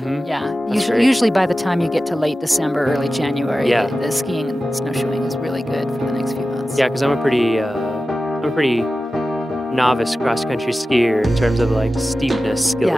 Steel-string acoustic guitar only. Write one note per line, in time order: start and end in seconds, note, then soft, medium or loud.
2.85 3.21 C3 medium
2.85 3.22 D#3 medium
2.85 3.22 A#3 medium
2.85 3.22 C4 medium
2.85 3.20 G#4 medium
3.21 3.55 A#3 soft
3.21 3.57 C4 soft
3.21 3.56 G#4 soft
3.56 3.91 D#3 soft
3.56 3.91 A#3 soft
3.56 3.90 C4 medium
3.56 3.89 G#4 medium
3.90 4.27 C3 soft
3.90 4.24 D#3 soft
3.90 4.25 A#3 medium
3.90 4.26 C4 medium
3.90 4.26 G#4 medium
4.25 4.61 D#3 soft
4.25 4.61 A#3 soft
4.25 4.62 C4 medium
4.25 4.59 G#4 medium
4.61 4.95 A#3 soft
4.61 4.96 C4 soft
4.61 4.96 G#4 soft
4.95 5.31 C3 medium
4.95 5.31 D#3 medium
4.95 5.31 A#3 medium
4.95 5.31 C4 medium
4.95 5.29 G#4 medium
5.30 5.65 A#3 soft
5.30 5.66 C4 soft
5.30 5.65 G#4 soft
5.65 6.00 D#3 soft
5.65 5.99 A#3 soft
5.65 5.98 C4 medium
5.65 5.98 G#4 medium
5.99 6.35 C3 soft
5.99 6.32 D#3 medium
5.99 6.33 A#3 medium
5.99 6.34 C4 medium
5.99 6.34 G#4 medium
6.33 6.69 D#3 soft
6.33 6.70 A#3 soft
6.33 6.69 C4 medium
6.33 6.67 G#4 medium
6.69 7.03 A#3 soft
6.69 7.05 C4 soft
6.69 7.04 G#4 soft
7.04 7.39 D#3 medium
7.04 7.39 A#3 medium
7.04 7.39 D#4 medium
7.04 7.38 G4 medium
7.39 7.74 A#3 soft
7.39 7.75 D#4 soft
7.39 7.74 G4 soft
7.74 8.09 D#3 soft
7.74 8.09 A#3 medium
7.74 8.08 D#4 medium
7.74 8.07 G4 medium
8.09 8.42 D#3 soft
8.09 8.43 A#3 soft
8.09 8.44 D#4 medium
8.09 8.44 G4 medium
8.43 8.79 D#3 medium
8.43 8.79 A#3 medium
8.43 8.79 D#4 soft
8.43 8.77 G4 medium
8.78 9.13 A#3 soft
8.78 9.14 D#4 soft
8.78 9.14 G4 soft
9.13 9.49 D#3 medium
9.13 9.49 A#3 medium
9.13 9.50 D#4 medium
9.13 9.48 G4 medium
9.49 9.84 A#3 soft
9.49 9.85 D#4 soft
9.49 9.84 G4 soft
9.84 10.19 D#3 soft
9.84 10.20 A#3 medium
9.84 10.20 D#4 medium
9.84 10.19 G4 medium
10.20 10.54 D#3 soft
10.20 10.55 A#3 soft
10.20 10.55 D#4 medium
10.20 10.55 G4 soft
10.55 10.90 D#3 medium
10.55 10.90 A#3 soft
10.55 10.90 D#4 medium
10.55 10.89 G4 medium
10.90 11.26 A#3 soft
10.90 11.26 D#4 soft
10.90 11.25 G4 soft
11.25 11.95 A#2 medium
11.25 11.94 F3 medium
11.25 11.97 C4 medium
11.25 11.95 C#4 medium
11.25 11.97 F4 medium
11.95 12.29 F3 soft
11.95 12.28 C4 medium
11.95 12.29 C#4 medium
11.95 12.27 F4 medium
12.29 12.88 A#2 medium
12.29 12.88 F3 medium
12.29 12.88 C4 medium
12.29 12.88 C#4 medium
12.29 12.88 F4 medium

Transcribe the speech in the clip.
Mhm. Yeah, usually, usually by the time you get to late December, early January, Yeah. the, the skiing and snowshoeing is really good for the next few months. Yeah, because I'm a pretty uh, I'm a pretty novice cross country skier in terms of like steepness skill Yeah.